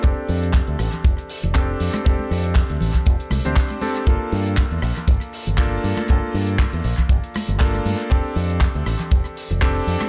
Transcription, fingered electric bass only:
X:1
M:4/4
L:1/16
Q:"Swing 16ths" 1/4=119
K:Fmix
V:1 name="Fingered electric bass" clef=bass
F,,, z F,,2 z D,, A,,, z F,,, z2 F,,,2 z F,, z | F,,, z F,,2 z D,, A,,, z F,,, z C,, D,, z4 | G,,, z G,,2 z =E,, B,,, z G,,, z2 G,,,2 z G,, z | G,,, z G,,2 z =E,, B,,, z G,,, z2 G,,,2 z G,, z |
F,,, z F,,2 z D,, A,,, z F,,, z2 F,,,2 z F,, z |]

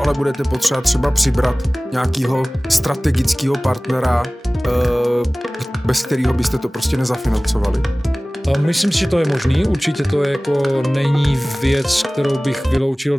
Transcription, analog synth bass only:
X:1
M:4/4
L:1/16
Q:1/4=150
K:Bb
V:1 name="Analog synth bass" clef=bass
B,,, z3 D,, z3 B,,, z B,,,6 | C,, z3 =E,, z8 z E,, z | E,, z3 G,, z3 E,, z3 B,,, z B,,, E,, | B,,, z3 D,, z8 z D,, z |
B,,, z3 D,, z3 B,,, z B,,,6 | C,, z3 =E,, z8 z E,, z | E,, z3 G,, z8 z3 | B,,, z3 D,, z8 z D,, z |]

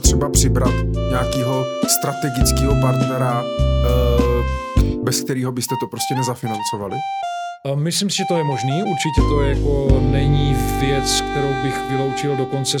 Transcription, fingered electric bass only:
X:1
M:4/4
L:1/16
Q:"Swing 16ths" 1/4=100
K:Ddor
V:1 name="Fingered electric bass" clef=bass
D,, z A,,,8 z6 | C,,2 C,6 C,,8 | G,,, z12 z3 | z12 _A,,,4 |
G,,,16 |]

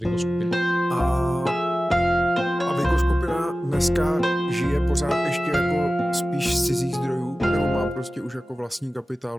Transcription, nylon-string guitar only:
X:1
M:2/4
L:1/8
Q:1/4=65
K:Fm
V:1 name="Nylon-string guitar"
F, C F A | F, C F A | F, C F A | F, C F A |
[F,,C,F,A,Gc] z3 |]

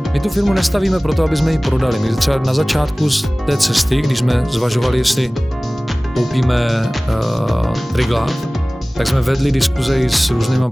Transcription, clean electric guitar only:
X:1
M:4/4
L:1/16
Q:"Swing 16ths" 1/4=113
K:Ebdor
V:1 name="Clean electric guitar"
[FGd]2 z [FGd]3 z2 [FGd] z4 z [GAc]2- | [GAc]2 z [GAc]3 z2 [GAc] z4 z [ABd]2- | [ABd]2 z [ABd]3 z2 [ABd] z4 z [FBe]2- | [FBe]2 z [FBe]3 z2 [FBe] z6 z |
[FGd]2 z [FGd]3 z2 [FGd] z4 z [GAc]2 |]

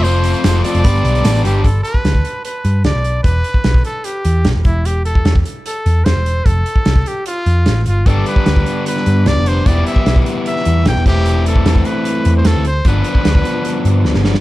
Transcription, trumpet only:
X:1
M:4/4
L:1/16
Q:1/4=150
K:Gmix
V:1 name="Trumpet"
c6 d8 G2 | A2 B6 B4 d4 | B6 A2 G6 E2 | G2 A3 z3 A4 c4 |
A6 G2 F6 F2 | A2 B6 B4 d2 c2 | d2 e3 z3 e4 g2 G2- | G2 A4 B4- B c A2 c2 |
B12 z4 |]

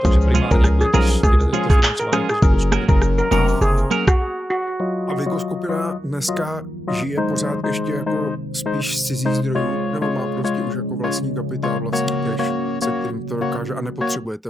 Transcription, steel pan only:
X:1
M:4/4
L:1/16
Q:"Swing 16ths" 1/4=101
K:Ebm
V:1 name="Steel pan"
z3 B z A B z A z2 A z B z A | z3 B z B B z A z2 G z2 G z | z16 | z16 |
z16 | z16 |]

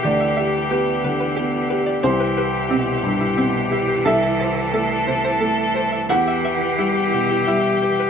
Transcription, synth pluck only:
X:1
M:3/4
L:1/16
Q:1/4=89
K:Em
V:1 name="Synth pluck"
G e e z G z B B G z B d | C B B z C z E E C z E G | A a a z A z c c A z c e | E e e z E z G G E z G B |]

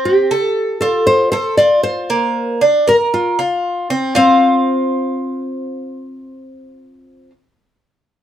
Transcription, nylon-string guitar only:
X:1
M:4/4
L:1/8
Q:1/4=117
K:F
V:1 name="Nylon-string guitar"
G3 A c c d c- | c2 z B F3 z | C8- | C8 |]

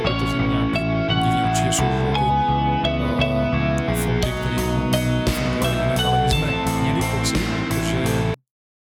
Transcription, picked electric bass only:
X:1
M:6/8
L:1/8
Q:3/8=57
K:F#dor
V:1 name="Picked electric bass" clef=bass
A,,, A,,, A,,, A,,, A,,, =C,, | C,, C,, C,, C,, C,, ^A,,, | B,,, B,,, B,,, B,,, B,,, B,,, | A,,, A,,, A,,, A,,, A,,, A,,, |]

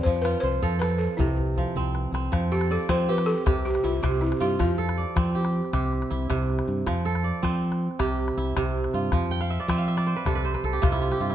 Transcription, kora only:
X:1
M:12/8
L:1/16
Q:3/8=106
K:Flyd
V:1 name="Kora"
z2 F2 c2 A2 A6 z2 F,6 C2- | C2 A2 d4 G4 G4 E6 F2- | F2 A2 d4 G4 G4 E6 z2 | z2 A2 d6 z2 G4 E6 F2- |
F2 g f e d e f e d c B A B c B A G F E F G F E |]
V:2 name="Kora" clef=bass
F,4 z2 F,4 z2 C,4 z2 C4 z2 | F,4 z2 C4 z2 C,4 z2 C,4 z2 | F,4 z2 C4 z2 C,4 z2 C,4 z2 | F,4 z2 C4 z2 C,4 z2 C,4 z2 |
F,4 z2 C4 z2 C,4 z2 C,4 z2 |]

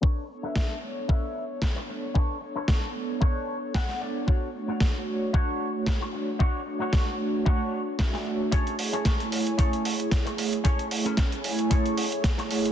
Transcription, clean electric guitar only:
X:1
M:4/4
L:1/16
Q:"Swing 16ths" 1/4=113
K:Bdor
V:1 name="Clean electric guitar"
[DABc]2 z [DABe]3 z2 [DABe]2 z6 | [DABc]2 z [DABc]3 z2 [DABc]2 z2 f2 d2 | [DFc]2 z [DFc]3 z2 [DFc]2 z6 | [DFc]2 z [DFc]3 z2 [DFc]2 z6 |
[CGAc]2 z [CGAc]3 z2 [CGAc]2 z6 | [CGAc]2 z [CGAB]3 z2 [CGAc]2 z6 |]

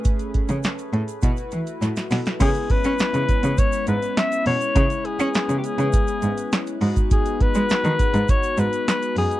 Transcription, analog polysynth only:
X:1
M:4/4
L:1/8
Q:1/4=102
K:C#m
V:1 name="Analog polysynth"
[A,CGB]4 [A,EFB]4 | [G,B,CEAB]8- | [G,B,CEAB]6- [G,B,CEAB] [G,B,DFB]- | [G,B,DFB]8 |]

